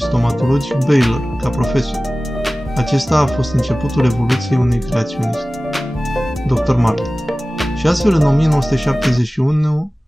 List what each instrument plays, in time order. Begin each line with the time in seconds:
Already playing: tine electric piano F3 A#3
0.00 808-style bass A#1, analog synth pad D3 F3 A#3 F4, tine electric piano D4, upright piano D5
0.04 tine electric piano A#4
0.20 flute F5
0.30 808-style bass A#2, upright piano A#4, closed hi-hat
0.40 upright piano C5, flute A#5
0.45 808-style bass A#1
0.61 closed hi-hat
0.71 upright piano D5, cross-stick
0.81 flute A5, closed hi-hat
1.02 808-style bass A#1, clap
1.33 808-style bass A#1
1.40 808-style bass A#1, tine electric piano F3 A#3 D4, upright piano C5, closed hi-hat
1.46 tine electric piano A#4
1.53 closed hi-hat
1.58 tine electric piano G3 A#3
1.63 808-style bass D#1, analog synth pad D#3 G3 G4, tine electric piano D#4, upright piano D#5, closed hi-hat
1.70 tine electric piano A#4
1.84 flute G5
1.94 upright piano G5, closed hi-hat
2.04 upright piano D#5, flute D#5, closed hi-hat
2.25 closed hi-hat
2.35 upright piano D#5
2.46 808-style bass F1, clap, closed hi-hat
2.66 808-style bass D#1, flute G5
2.76 closed hi-hat
2.87 upright piano D5
3.07 808-style bass D#2, flute F5, closed hi-hat
3.22 tine electric piano G3 C4
3.27 808-style bass C2, analog synth pad C4 G4, tine electric piano D#4, upright piano D#5, closed hi-hat
3.34 tine electric piano C5
3.48 flute D#5
3.58 upright piano C5, closed hi-hat
3.68 upright piano D5, flute A5
3.89 closed hi-hat
3.99 upright piano C5, cross-stick
4.10 808-style bass A#1, flute G5, closed hi-hat
4.31 808-style bass G2, clap
4.51 808-style bass G3, upright piano G4
4.61 808-style bass C2
4.72 808-style bass D1, closed hi-hat, open hi-hat
4.82 closed hi-hat
4.87 tine electric piano F3 C4
4.92 analog synth pad D3 A3 C4 F4, tine electric piano D4, upright piano D5, closed hi-hat
4.98 tine electric piano A4
5.13 flute G5
5.23 upright piano F5, closed hi-hat
5.33 upright piano D5, flute F5, closed hi-hat
5.54 closed hi-hat
5.64 upright piano D5
5.74 clap, closed hi-hat
5.95 808-style bass D1, flute A5
6.05 closed hi-hat
6.16 upright piano C5
6.26 808-style bass D2
6.36 808-style bass A1, flute G5, closed hi-hat
6.51 tine electric piano F3 A#3
6.56 808-style bass A#1, analog synth pad F3 A#3 F4, tine electric piano D4, upright piano D5, closed hi-hat
6.62 tine electric piano A#4
6.77 flute F5
6.87 808-style bass A#2, upright piano A#4, closed hi-hat
6.98 upright piano C5, flute A#5
7.03 808-style bass A#1
7.18 closed hi-hat
7.28 upright piano D5, cross-stick
7.39 flute A5, closed hi-hat
7.59 808-style bass A#1, clap
7.90 808-style bass A#1
7.98 808-style bass A#1, tine electric piano F3 A#3 D4, upright piano C5, closed hi-hat
8.03 tine electric piano A#4
8.11 closed hi-hat
8.16 tine electric piano G3 A#3
8.21 808-style bass D#1, analog synth pad D#3 G3 G4, tine electric piano D#4, upright piano D#5, closed hi-hat
8.27 tine electric piano A#4
8.41 flute G5
8.52 upright piano G5, closed hi-hat
8.62 upright piano D#5, flute D#5, closed hi-hat
8.83 closed hi-hat
8.93 upright piano D#5
9.03 808-style bass F1, clap, closed hi-hat